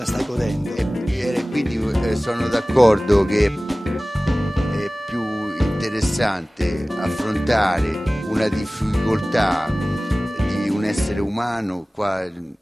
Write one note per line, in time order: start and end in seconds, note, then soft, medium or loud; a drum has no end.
0.00 0.17 A4 medium
0.07 0.19 A1 medium
0.07 0.20 A3 medium
0.07 0.20 B3 medium
0.07 0.20 F4 medium
0.07 shaker soft
0.20 muted slap bass stroke soft
0.20 snare loud
0.20 clap loud
0.20 closed hi-hat loud
0.20 shaker medium
0.35 0.62 G1 medium
0.35 0.65 F3 medium
0.35 0.66 A3 medium
0.35 0.66 B3 medium
0.35 0.66 D4 loud
0.35 muted hollow-body jazz guitar stroke soft
0.35 shaker medium
0.49 closed hi-hat medium
0.49 shaker medium
0.64 0.77 A3 medium
0.64 0.77 B3 medium
0.64 0.78 F4 medium
0.64 shaker medium
0.78 0.93 B1 loud
0.78 1.07 F3 loud
0.78 1.08 A3 medium
0.78 1.08 B3 medium
0.78 1.08 D4 loud
0.78 muted hollow-body jazz guitar stroke soft
0.78 kick medium
0.78 closed hi-hat medium
0.78 shaker medium
0.95 1.06 A3 medium
0.95 1.06 B3 medium
0.95 1.07 F4 medium
0.95 shaker soft
1.07 1.22 G2 medium
1.07 muted hollow-body jazz guitar stroke soft
1.07 kick medium
1.07 open hi-hat medium
1.07 shaker medium
1.23 1.71 F3 medium
1.23 1.71 A3 medium
1.23 1.72 B3 medium
1.23 1.72 F4 medium
1.23 muted hollow-body jazz guitar stroke soft
1.23 shaker medium
1.35 muted hollow-body jazz guitar stroke soft
1.35 snare loud
1.35 clap medium
1.35 closed hi-hat medium
1.35 shaker medium
1.52 1.63 A3 medium
1.52 1.64 B3 medium
1.52 1.65 G4 medium
1.52 shaker soft
1.65 1.84 D2 medium
1.65 muted hollow-body jazz guitar stroke soft
1.65 open hi-hat medium
1.81 1.95 C#2 medium
1.81 muted hollow-body jazz guitar stroke soft
1.81 shaker medium
1.94 2.20 D2 loud
1.94 2.15 F#3 loud
1.94 2.17 F#3 medium
1.94 2.15 A3 loud
1.94 2.16 C4 loud
1.94 2.17 C4 medium
1.94 2.16 F4 loud
1.94 2.17 F4 medium
1.94 kick loud
1.94 closed hi-hat medium
1.94 shaker medium
2.10 shaker medium
2.23 2.32 C4 soft
2.23 2.32 F#4 soft
2.23 2.78 D5 loud
2.23 muted hollow-body jazz guitar stroke medium
2.23 closed hi-hat medium
2.39 2.51 F2 loud
2.39 2.52 F#3 medium
2.39 2.52 C4 medium
2.39 2.53 F4 medium
2.39 shaker medium
2.52 muted slap bass stroke soft
2.52 muted hollow-body jazz guitar stroke medium
2.52 snare loud
2.52 clap loud
2.52 closed hi-hat loud
2.52 shaker medium
2.68 2.94 D2 loud
2.68 2.98 F#3 medium
2.68 2.99 A3 medium
2.68 2.99 C4 medium
2.68 2.99 F4 medium
2.68 shaker medium
2.81 3.42 C5 loud
2.81 closed hi-hat medium
2.81 shaker medium
2.98 3.10 F#3 medium
2.98 3.10 C4 medium
2.98 3.11 F4 medium
2.98 shaker medium
3.11 3.25 D2 loud
3.11 3.40 F#3 medium
3.11 3.41 A3 medium
3.11 3.41 C4 medium
3.11 3.41 F4 medium
3.11 muted hollow-body jazz guitar stroke soft
3.11 kick medium
3.11 closed hi-hat medium
3.11 shaker medium
3.28 3.39 F#3 medium
3.28 3.40 C4 medium
3.28 3.40 F4 medium
3.28 shaker soft
3.40 3.54 D3 medium
3.40 4.00 A4 medium
3.40 kick medium
3.40 open hi-hat medium
3.40 shaker medium
3.56 4.04 F#3 medium
3.56 4.04 A3 medium
3.56 4.04 C4 medium
3.56 4.05 F4 medium
3.56 muted hollow-body jazz guitar stroke soft
3.56 shaker medium
3.69 muted hollow-body jazz guitar stroke soft
3.69 muted slap bass stroke soft
3.69 snare loud
3.69 clap medium
3.69 closed hi-hat medium
3.69 shaker medium
3.86 3.97 D2 loud
3.86 3.97 F#3 medium
3.86 3.98 C4 medium
3.86 4.00 F#4 medium
3.86 shaker medium
3.99 5.98 D5 loud
3.99 muted hollow-body jazz guitar stroke soft
3.99 open hi-hat medium
4.15 4.27 F#1 medium
4.15 muted hollow-body jazz guitar stroke soft
4.15 shaker medium
4.26 4.48 G1 loud
4.26 4.47 F3 loud
4.26 4.48 A3 loud
4.26 4.48 B3 loud
4.26 4.48 D4 medium
4.26 4.48 F4 loud
4.26 4.49 A4 medium
4.26 kick loud
4.26 snare loud
4.26 crash medium
4.56 4.77 G1 loud
4.56 4.77 F3 loud
4.56 4.77 A3 loud
4.56 4.77 B3 medium
4.56 4.78 B3 loud
4.56 4.78 D4 loud
4.56 4.77 F4 loud
4.56 4.77 A4 loud
4.56 kick loud
4.56 snare loud
5.60 5.80 G1 loud
5.60 5.79 F3 loud
5.60 5.79 A3 loud
5.60 5.80 B3 medium
5.60 5.80 B3 loud
5.60 5.80 D4 loud
5.60 5.80 F4 loud
5.60 5.79 A4 loud
5.60 kick loud
5.60 snare loud
6.02 6.23 G1 loud
6.02 6.23 F3 medium
6.02 6.23 A3 medium
6.02 6.23 B3 medium
6.02 6.23 B3 loud
6.02 6.23 D4 medium
6.02 6.23 F4 loud
6.02 6.23 B4 loud
6.02 kick medium
6.02 snare medium
6.02 crash medium
6.60 6.86 D2 loud
6.60 6.82 F#3 medium
6.60 6.76 C4 medium
6.60 6.75 F4 medium
6.60 kick loud
6.60 closed hi-hat medium
6.60 shaker medium
6.76 6.83 C4 soft
6.76 6.83 F4 soft
6.76 muted hollow-body jazz guitar stroke soft
6.76 shaker medium
6.89 7.10 F#3 loud
6.89 7.10 A3 medium
6.89 7.10 C4 medium
6.89 7.10 F4 loud
6.89 7.44 D5 loud
6.89 muted hollow-body jazz guitar stroke soft
6.89 closed hi-hat medium
6.89 shaker medium
7.05 7.17 F2 loud
7.05 7.17 F#3 medium
7.05 7.18 C4 medium
7.05 7.18 F4 medium
7.05 shaker medium
7.18 muted slap bass stroke medium
7.18 snare loud
7.18 clap loud
7.18 closed hi-hat loud
7.18 shaker medium
7.34 7.60 D2 medium
7.34 7.82 F#3 medium
7.34 7.82 A3 medium
7.34 7.83 C4 medium
7.34 7.83 D4 medium
7.34 muted hollow-body jazz guitar stroke soft
7.34 shaker medium
7.48 7.64 F#3 medium
7.48 7.64 C4 medium
7.48 7.64 F4 medium
7.48 7.78 C5 loud
7.48 closed hi-hat medium
7.48 shaker medium
7.64 7.76 F#3 soft
7.64 7.76 C4 medium
7.64 7.77 F#4 medium
7.64 shaker medium
7.77 7.91 D2 loud
7.77 8.07 A4 medium
7.77 muted hollow-body jazz guitar stroke soft
7.77 kick medium
7.77 closed hi-hat medium
7.77 shaker medium
7.94 8.05 F#3 medium
7.94 8.05 C4 medium
7.94 8.06 F4 loud
7.94 shaker soft
8.05 8.20 D3 loud
8.05 8.17 F#3 medium
8.05 8.17 A3 medium
8.05 8.17 C4 medium
8.05 8.17 D4 loud
8.05 8.61 C5 loud
8.05 muted hollow-body jazz guitar stroke soft
8.05 kick medium
8.05 open hi-hat medium
8.05 shaker medium
8.21 8.60 F#3 medium
8.21 8.60 A3 medium
8.21 8.60 C4 medium
8.21 8.60 F4 medium
8.21 muted hollow-body jazz guitar stroke medium
8.21 shaker medium
8.35 muted hollow-body jazz guitar stroke soft
8.35 muted slap bass stroke soft
8.35 snare medium
8.35 clap medium
8.35 closed hi-hat medium
8.35 shaker medium
8.51 8.63 D2 medium
8.51 8.63 F#3 medium
8.51 8.64 C4 medium
8.51 8.65 F4 medium
8.51 shaker medium
8.64 8.94 A4 loud
8.64 muted hollow-body jazz guitar stroke soft
8.64 open hi-hat medium
8.64 shaker medium
8.80 8.94 F#1 medium
8.80 8.86 C4 soft
8.80 8.87 F4 soft
8.80 muted hollow-body jazz guitar stroke soft
8.80 shaker medium
8.94 9.19 G1 loud
8.94 9.15 B3 medium
8.94 9.10 F4 medium
8.94 9.10 A4 medium
8.94 10.65 D5 loud
8.94 kick loud
8.94 closed hi-hat medium
8.94 shaker medium
9.09 9.16 B3 soft
9.09 9.16 D4 soft
9.09 muted hollow-body jazz guitar stroke soft
9.09 shaker medium
9.22 9.43 F3 loud
9.22 9.43 A3 medium
9.22 9.43 B3 medium
9.22 9.43 D4 loud
9.22 muted hollow-body jazz guitar stroke soft
9.22 closed hi-hat medium
9.22 shaker medium
9.39 9.50 A1 medium
9.39 9.52 B3 medium
9.39 9.53 F4 medium
9.39 9.52 A4 medium
9.39 shaker medium
9.51 muted slap bass stroke soft
9.51 snare loud
9.51 clap loud
9.51 closed hi-hat loud
9.51 shaker medium
9.67 9.94 G1 medium
9.67 10.15 F3 loud
9.67 10.15 A3 medium
9.67 10.16 B3 medium
9.67 9.74 C#4 medium
9.67 muted hollow-body jazz guitar stroke soft
9.67 shaker medium
9.75 10.19 D4 medium
9.80 9.98 B3 medium
9.80 9.97 F4 medium
9.80 9.97 A4 medium
9.80 closed hi-hat medium
9.80 shaker medium
9.97 10.09 B3 soft
9.97 10.11 F4 medium
9.97 10.12 B4 medium
9.97 shaker medium
10.10 10.25 B1 medium
10.10 10.32 B3 medium
10.10 10.28 F4 medium
10.10 10.26 A4 medium
10.10 kick medium
10.10 closed hi-hat medium
10.10 shaker medium
10.26 muted hollow-body jazz guitar stroke soft
10.26 shaker soft
10.38 10.53 G2 loud
10.38 10.50 F3 loud
10.38 10.50 A3 loud
10.38 10.50 B3 loud
10.38 10.57 B3 medium
10.38 10.50 D4 loud
10.38 10.56 F4 medium
10.38 10.55 A4 medium
10.38 kick medium
10.38 open hi-hat medium
10.38 shaker medium
10.54 10.93 F3 medium
10.54 10.93 A3 medium
10.54 10.93 B3 medium
10.54 10.93 D4 medium
10.54 muted hollow-body jazz guitar stroke soft
10.54 shaker medium
10.68 muted hollow-body jazz guitar stroke soft
10.68 snare medium
10.68 shaker medium
10.85 10.99 B3 medium
10.85 10.98 F4 medium
10.85 10.98 A4 medium
10.85 shaker soft
10.97 11.25 D2 loud
10.97 11.24 F#3 medium
10.97 11.17 F#3 medium
10.97 11.24 A3 medium
10.97 11.24 C4 medium
10.97 11.17 C4 medium
10.97 11.24 F4 loud
10.97 11.18 F4 loud
10.97 kick loud
10.97 crash medium
10.97 shaker medium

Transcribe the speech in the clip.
la stai godendo. E, e quindi eh, sono d'accordo che è più interessante affrontare una difficoltà di un essere umano, qua